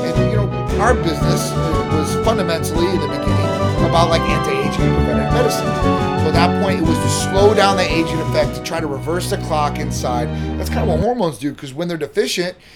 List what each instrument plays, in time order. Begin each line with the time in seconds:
Already playing: harp B2 B3 D#4 B4 D#5, trombone section D#3 B3, french horn section B3, flute section B4, trumpet section B4, clarinet B4, cor anglais D#5
0.00 harp F#4
0.13 cello section B2, viola section F#3, violin section B4 D#5, harp B4, concert bass drum, snare
0.17 double bass section B1
0.32 double bass section B1, cello section B2, viola section F#3, violin section B4, harp D#5
0.36 violin section D#5
0.50 double bass section B1, cello section B2, viola section F#3, flute section F4, cor anglais G#4, violin section B4 D#5, harp B4
0.67 double bass section D2, trombone section A2 A3, harp D3, cello section D3, viola section F#3, french horn section D4 F#4, flute section F#4, violin section A4, cor anglais A4, trumpet section A4, concert bass drum, snare, crash
0.72 violin section F#5
0.87 double bass section D2, cello section D3, viola section F#3, harp D4
1.02 double bass section D2, cello section D3, viola section D3, harp F#4, flute section C#5, cor anglais E5
1.21 double bass section D2, cello section D3, viola section F#3, harp A4, flute section A4, cor anglais D5, concert bass drum, snare
1.38 harp F#4, flute section C#5, cor anglais E5
1.55 double bass section D2, cello section D3, viola section D3, harp A3, flute section B4, cor anglais D5
1.72 double bass section F#1, cello section F#2, harp F#2, trombone section C#3, viola section A3, french horn section C#4, flute section A4, cor anglais C#5, concert bass drum, snare
1.88 double bass section F#1, cello section F#2, viola section A3, harp A3, flute section F4, cor anglais G#4, snare
2.06 double bass section F#1, cello section F#2, viola section F#3, harp C#4, flute section F#4, cor anglais A4, snare
2.23 double bass section F#1, cello section F#2, viola section A3, flute section F#4, harp F#4, cor anglais A4, concert bass drum, snare
2.43 harp C#4
2.58 double bass section F#1, cello section F#2, harp C#3, viola section F#3, flute section F#4, cor anglais A4
2.74 double bass section G1, cello section G2, harp G2, trombone section D3 G3, french horn section B3 G4, viola section D4, violin section G4 B5, flute section G4, cor anglais B4, trumpet section D5, concert bass drum, snare
2.93 double bass section G1, cello section G2, harp G3, viola section D4
3.09 double bass section G1, cello section G2, viola section B3, harp B3, flute section C#5, cor anglais E5
3.25 double bass section G1, cello section G2, harp D4, viola section D4, flute section B4, cor anglais D5, concert bass drum, snare
3.43 harp B3, flute section C#5, cor anglais E5
3.59 double bass section G1, cello section G2, harp D3, viola section B3, flute section B4, cor anglais D5
3.76 cello section C2, double bass section C2, harp C3, trombone section E3, french horn section C4 E4, viola section E4, flute section G4, cor anglais C5, trumpet section C5, violin section C6, concert bass drum, snare
3.93 cello section C2, double bass section C2, harp C4, flute section D4, viola section E4, cor anglais F#4, snare
4.10 cello section C2, double bass section C2, viola section C4, flute section E4, harp E4, cor anglais G4, snare
4.27 cello section C2, double bass section C2, flute section E4, viola section E4, cor anglais G4, harp G4, concert bass drum, snare
4.46 harp E4
4.62 double bass section C2, cello section C2, harp G3, viola section C4, flute section D4, cor anglais F#4
4.78 double bass section D2, cello section D2, harp D3, trombone section D3 F#3, french horn section A3 F#4, viola section D4, violin section F#4 A5, flute section F#4, cor anglais A4, trumpet section F#5, concert bass drum, snare, crash
4.97 double bass section D2, cello section D2, harp A3, viola section D4
5.13 cello section D2, double bass section D2, viola section A3, harp A4, flute section C#5, cor anglais E5
5.29 cello section D2, double bass section D2, viola section D4, harp F#4, cor anglais D5, concert bass drum, snare
5.33 flute section A4
5.47 harp A4, flute section C#5, cor anglais E5
5.64 cello section D2, double bass section D2, harp F#3, viola section A3, flute section B4, cor anglais D5
5.80 double bass section F#1, harp F#2, cello section F#2, trombone section C#3, french horn section C#4, viola section C#4, flute section A4, cor anglais C#5, concert bass drum, snare
5.98 double bass section F#1, cello section F#2, harp F#3, viola section C#4, flute section F4, cor anglais G#4, snare
6.15 double bass section F#1, cello section F#2, harp A3, viola section A3, flute section F#4, cor anglais A4, snare
6.33 double bass section F#1, cello section F#2, viola section C#4, flute section F#4, cor anglais A4, harp A4, concert bass drum, snare
6.51 harp A3
6.66 double bass section F#1, cello section F#2, harp C#3, viola section A3, flute section F#4, cor anglais A4
6.84 double bass section G1, harp G2, cello section G2, trombone section D3 G3, french horn section B3 B4, viola section B3, violin section D4 G5, flute section G4, cor anglais B4, trumpet section D5, concert bass drum, snare
7.03 double bass section G1, cello section G2, harp B3, viola section B3
7.19 double bass section G1, cello section G2, viola section G3, harp D4, flute section D5, cor anglais F#5
7.37 double bass section G1, cello section G2, viola section B3, harp G4, flute section C#5, cor anglais E5, concert bass drum, snare
7.54 harp D4, flute section B4, cor anglais D5
7.72 double bass section G1, cello section G2, harp D3, viola section G3
7.89 double bass section B1, trombone section B2 F#3, cello section B2, harp B2, viola section B3, violin section D#4 F#5, flute section F#4, cor anglais B4, trumpet section D#5, concert bass drum, snare
8.07 double bass section B1, cello section B2, viola section B3, harp B3
8.25 double bass section B1, cello section B2, viola section F#3, harp D#4
8.42 double bass section B1, cello section B2, viola section B3, violin section F4, harp F#4, concert bass drum, snare
8.61 violin section D#4, harp D#4
8.77 double bass section B1, harp B2 F#3, cello section B2, viola section F#3, violin section C#4
8.82 harp B3
8.86 harp D#4
8.91 double bass section B1, harp F#4, violin section F#5
8.96 cello section B2, viola section D#4, violin section F#4
9.12 viola section B3, violin section D#4 D#5
9.30 viola section D#4, violin section F#4 F#5
9.47 viola section B3, violin section D#4 D#5
9.63 viola section D#4, violin section F#4
9.67 violin section F#5
9.81 harp D#3, viola section B3, violin section D#4 D#5
9.86 harp A#3
9.90 harp D#4
9.95 double bass section D#2, viola section G3, harp G4, violin section G5
9.99 cello section D#2, violin section G4
10.15 viola section A#3, violin section A#4 D#5
10.32 viola section G3, violin section G4 G5
10.51 viola section A#3, violin section A#4 D#5
10.67 viola section G3, violin section G4 G5
10.83 harp G#2, viola section A#3, violin section A#4 D#5
10.88 harp B3
10.92 harp D#4
10.97 harp G#4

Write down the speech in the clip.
And, you know, our business uh, was fundamentally in the beginning about like anti aging and preventive medicine. So at that point, it was to slow down the aging effect to try to reverse the clock inside. That's kind of what hormones do because when they're deficient,